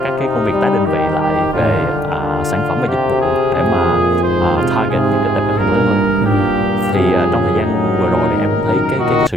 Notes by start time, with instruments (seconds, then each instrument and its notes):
Already playing: trombone C3, trumpet F4
0.18 trumpet D#4
0.53 trombone G3
0.86 trombone D#3, trumpet G4
1.20 trumpet G4
1.53 trombone D3, trumpet F4
2.20 trombone D3, trumpet F4
2.88 trombone C3, trumpet G4
3.21 trumpet G#4
3.54 bass trombone F2, trombone C3, trumpet G#4
3.90 trombone A#2
4.23 trombone G#2, trumpet C5
4.57 bass trombone C3, trumpet F4
4.90 bass trombone G#2, trombone C3, trumpet G#4
5.25 trombone C3
5.58 bass trombone G2, trombone A#2, trumpet A#4
6.26 bass trombone G2, trombone A#2, trumpet G4
6.94 bass trombone F2, trombone C3, trumpet G#4
7.29 trombone C#3
7.62 bass trombone F#2, trombone F#3, trumpet D#4 A#4
7.97 bass trombone A#2
8.31 bass trombone G#2, trombone D#3
8.65 bass trombone F#2, trumpet A#4
8.99 bass trombone A#2, trombone D#3, trumpet F#4 D#5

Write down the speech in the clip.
các cái công việc tái định vị lại về ừ. à, sản phẩm và dịch vụ để mà à, target những cái tệp khách hàng lớn hơn. Ừ. Thì à, trong thời gian vừa rồi thì em cũng thấy cái cái cái sự